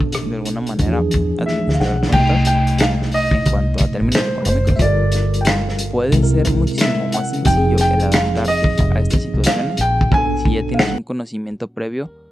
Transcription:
0.00 0.75 B1 medium
0.00 0.75 B2 medium
0.00 0.76 B3 medium
0.00 0.78 D4 medium
0.00 0.79 A4 medium
0.00 kick medium
0.12 cross-stick loud
0.12 closed hi-hat medium
0.45 closed hi-hat medium
0.67 closed hi-hat soft
0.77 1.07 E2 medium
0.77 2.09 E3 medium
0.77 2.10 D4 medium
0.77 kick medium
0.77 closed hi-hat medium
0.83 2.12 F3 medium
0.83 0.90 F#4 medium
0.92 2.16 G#4 medium
1.11 1.31 E2 medium
1.11 kick medium
1.11 closed hi-hat medium
1.46 1.75 E5 medium
1.46 snare soft
1.68 1.77 D2 medium
1.68 snare soft
1.74 1.79 F5 medium
1.80 2.06 B1 medium
1.80 2.14 F#5 medium
1.80 snare medium
2.03 snare medium
2.10 3.42 C2 loud
2.10 4.74 C3 medium
2.10 4.75 A3 medium
2.10 2.45 G5 loud
2.10 kick loud
2.10 crash medium
2.16 4.77 D#4 medium
2.16 4.78 D#5 medium
2.45 2.81 G5 loud
2.45 closed hi-hat medium
2.67 closed hi-hat soft
2.78 2.89 F5 medium
2.78 finger snap medium
2.78 snare loud
2.78 closed hi-hat medium
3.02 snare soft
3.12 4.16 D#5 loud
3.12 open hi-hat soft
3.31 kick medium
3.46 3.74 C2 medium
3.46 kick medium
3.46 closed hi-hat medium
3.78 kick medium
3.78 closed hi-hat medium
4.01 4.11 A1 medium
4.12 4.40 C5 medium
4.12 finger snap medium
4.12 snare loud
4.12 closed hi-hat medium
4.42 4.73 F#1 medium
4.42 4.46 B4 medium
4.42 closed hi-hat medium
4.49 4.76 C5 medium
4.67 kick medium
4.67 closed hi-hat soft
4.76 6.09 G1 loud
4.76 6.08 G3 medium
4.76 6.09 F4 medium
4.76 4.80 E5 medium
4.76 kick medium
4.76 closed hi-hat medium
4.82 6.11 A4 medium
4.82 6.12 A#4 medium
4.82 5.38 D5 medium
5.12 snare soft
5.12 closed hi-hat medium
5.34 closed hi-hat soft
5.41 5.46 G5 medium
5.45 6.09 F5 medium
5.45 finger snap medium
5.45 snare loud
5.45 closed hi-hat medium
5.69 snare soft
5.79 closed hi-hat medium
6.08 7.41 C3 medium
6.08 7.42 G#3 medium
6.12 6.40 C2 loud
6.12 7.43 C4 medium
6.12 7.44 E4 medium
6.12 kick medium
6.12 closed hi-hat medium
6.17 6.23 A4 medium
6.23 7.48 A#4 medium
6.45 6.64 C2 medium
6.45 kick medium
6.45 closed hi-hat medium
6.67 closed hi-hat soft
6.78 7.14 E5 medium
6.78 finger snap medium
6.78 snare loud
6.78 closed hi-hat medium
7.12 7.44 F#5 medium
7.12 closed hi-hat medium
7.33 closed hi-hat soft
7.42 10.06 F3 medium
7.42 10.08 C4 medium
7.42 kick loud
7.42 closed hi-hat medium
7.46 8.75 F1 loud
7.46 10.09 D#4 medium
7.46 7.77 G5 medium
7.51 7.56 G4 medium
7.57 10.14 G#4 medium
7.78 8.14 G5 loud
7.78 snare soft
7.78 closed hi-hat medium
8.00 closed hi-hat soft
8.12 8.45 F5 medium
8.12 finger snap medium
8.12 snare loud
8.12 closed hi-hat medium
8.35 snare soft
8.45 9.43 D#5 loud
8.45 open hi-hat soft
8.64 kick medium
8.78 9.07 F1 medium
8.78 kick medium
8.78 closed hi-hat medium
9.10 kick medium
9.10 closed hi-hat medium
9.34 9.44 C2 medium
9.44 9.80 F5 medium
9.44 finger snap medium
9.44 snare loud
9.44 closed hi-hat medium
9.77 10.12 A#1 medium
9.77 10.14 G5 loud
9.77 closed hi-hat medium
10.01 kick medium
10.09 10.98 B1 loud
10.09 10.98 B2 medium
10.09 10.98 B3 medium
10.09 kick loud
10.14 10.98 D4 medium
10.14 10.76 G#5 loud
10.18 10.98 A4 medium
10.45 kick medium
10.74 10.79 F5 medium
10.79 10.98 F#5 medium
10.79 finger snap medium
10.79 snare loud

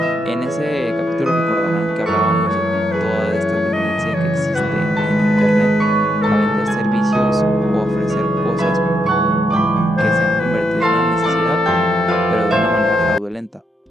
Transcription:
0.00 2.11 A2 soft
0.00 1.27 E3 soft
0.00 0.64 E4 soft
0.00 0.44 G#4 soft
0.00 2.11 B4 medium
0.00 0.18 D#5 medium
0.00 3.93 E5 medium
0.00 2.10 B5 medium
0.00 3.91 E6 medium
0.04 1.06 B3 soft
0.25 0.84 C#4 soft
0.45 2.92 G#4 soft
0.45 1.24 C#5 soft
0.65 3.12 E4 soft
0.85 2.71 C#4 soft
1.07 2.11 B3 soft
1.26 1.66 E3 soft
1.26 2.08 B4 medium
1.26 2.11 D#5 medium
1.26 2.65 D#6 medium
1.47 1.87 A3 soft
1.68 2.11 E3 soft
1.89 2.49 A3 soft
2.06 4.60 F#2 medium
2.06 2.49 A4 medium
2.06 4.60 C#5 medium
2.06 4.59 C#6 medium
2.29 3.75 E3 soft
2.48 3.55 A3 soft
2.48 2.93 C#5 medium
2.72 3.34 C#4 soft
2.92 5.38 G#4 soft
2.92 3.34 B4 medium
3.13 4.60 E4 soft
3.33 4.61 C#4 soft
3.33 3.75 C#5 medium
3.56 4.61 A3 soft
3.73 4.16 E3 soft
3.73 4.16 D#5 medium
3.98 4.36 C#3 soft
4.14 4.60 E3 soft
4.14 4.56 C#5 medium
4.37 4.60 C#3 soft
4.55 6.29 G#1 medium
4.55 6.29 F#4 medium
4.55 6.24 B4 medium
4.55 6.28 F#5 medium
4.78 6.29 D#3 soft
4.96 6.02 G#3 soft
4.96 6.24 A4 medium
4.96 5.68 A5 medium
5.19 5.81 B3 soft
5.37 6.68 G#4 soft
5.37 6.29 B4 soft
5.37 6.28 B5 medium
5.61 6.29 D#4 soft
5.80 6.29 B3 soft
5.80 8.09 C#5 medium
5.80 9.05 C#6 medium
6.04 6.68 G#3 soft
6.22 7.19 A1 soft
6.22 6.83 A4 medium
6.22 7.19 A4 soft
6.22 7.18 A5 medium
6.48 7.19 C#3 soft
6.67 10.02 G#3 soft
6.67 10.02 G#4 soft
6.67 8.59 G#5 medium
6.91 8.09 C#4 soft
7.12 10.02 C#2 medium
7.12 8.11 D#4 medium
7.12 9.50 G#4 medium
7.12 8.80 D#5 medium
7.39 8.84 E3 soft
7.62 8.60 F#3 soft
7.86 8.36 B3 soft
8.10 10.01 C#4 soft
8.10 10.02 D#4 soft
8.10 9.05 C#5 medium
8.37 10.02 B3 soft
8.58 10.02 F#3 soft
8.58 10.01 B4 medium
8.58 11.66 E5 medium
8.58 10.01 G#5 medium
8.58 9.52 B5 medium
8.85 9.29 E3 soft
9.04 9.53 G#2 soft
9.04 10.01 C#5 medium
9.04 10.01 C#6 medium
9.08 10.01 F#5 medium
9.08 10.81 A5 medium
9.30 9.75 E3 soft
9.50 10.02 G#2 soft
9.50 10.84 D5 medium
9.50 11.64 G5 medium
9.50 11.72 D6 medium
9.56 10.84 B5 medium
9.76 10.02 E3 soft
9.97 11.72 A1 medium
9.97 11.72 A2 medium
9.97 10.42 C5 medium
10.40 11.72 E3 soft
10.40 10.85 B4 medium
10.80 13.18 A3 soft
10.80 12.52 A4 medium
10.80 11.65 C5 medium
10.80 11.24 F5 medium
10.80 13.18 C6 medium
10.85 11.23 A5 medium
11.22 12.51 A4 medium
11.22 11.71 D5 medium
11.22 13.18 A5 loud
11.26 12.09 C4 soft
11.26 12.07 F5 medium
11.66 12.56 F2 medium
11.66 12.55 G4 medium
11.66 12.50 C5 medium
11.66 12.49 E5 medium
11.66 12.39 G5 medium
12.08 13.18 C4 soft
12.08 13.18 E4 soft
12.08 12.56 F4 medium
12.08 13.18 B4 medium
12.08 12.56 D5 medium
12.08 12.55 F5 medium
12.51 13.18 A1 medium
12.51 13.18 A4 medium
12.51 13.18 C5 medium
12.51 13.18 E5 loud
12.98 13.18 E2 soft

